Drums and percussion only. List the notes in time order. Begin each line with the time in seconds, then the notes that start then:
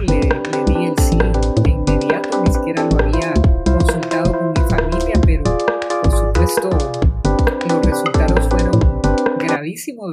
0.08 open hi-hat
0.22 kick, closed hi-hat
0.31 cross-stick
0.45 finger snap, closed hi-hat
0.53 finger snap, open hi-hat
0.67 closed hi-hat
0.98 finger snap, kick, open hi-hat
1.12 closed hi-hat
1.20 cross-stick
1.34 closed hi-hat
1.43 open hi-hat
1.57 closed hi-hat
1.65 kick
1.87 open hi-hat
2.01 closed hi-hat
2.10 cross-stick
2.24 finger snap, closed hi-hat
2.32 open hi-hat
2.46 kick, closed hi-hat
2.77 finger snap, open hi-hat
2.91 closed hi-hat
2.99 cross-stick
3.13 closed hi-hat
3.22 open hi-hat
3.36 closed hi-hat
3.44 kick
3.66 open hi-hat
3.80 kick, closed hi-hat
3.89 cross-stick
4.03 finger snap, closed hi-hat
4.11 finger snap, open hi-hat
4.25 closed hi-hat
4.56 finger snap, kick, open hi-hat
4.70 closed hi-hat
4.78 cross-stick
4.92 closed hi-hat
5.01 open hi-hat
5.15 closed hi-hat
5.23 kick
5.46 open hi-hat
5.60 closed hi-hat
5.68 cross-stick
5.82 finger snap, closed hi-hat
5.90 open hi-hat
6.04 kick, closed hi-hat
6.35 finger snap, open hi-hat
6.49 closed hi-hat
6.57 cross-stick
6.71 kick, closed hi-hat
6.80 open hi-hat
6.94 closed hi-hat
7.02 kick
7.25 open hi-hat
7.39 kick, closed hi-hat
7.47 cross-stick
7.61 finger snap, closed hi-hat
7.69 finger snap, open hi-hat
7.83 closed hi-hat
8.06 high woodblock
8.14 finger snap, kick, open hi-hat
8.28 closed hi-hat
8.36 cross-stick
8.51 closed hi-hat
8.59 open hi-hat
8.73 closed hi-hat
8.81 kick
9.04 open hi-hat
9.18 closed hi-hat
9.26 cross-stick
9.40 finger snap, closed hi-hat
9.48 open hi-hat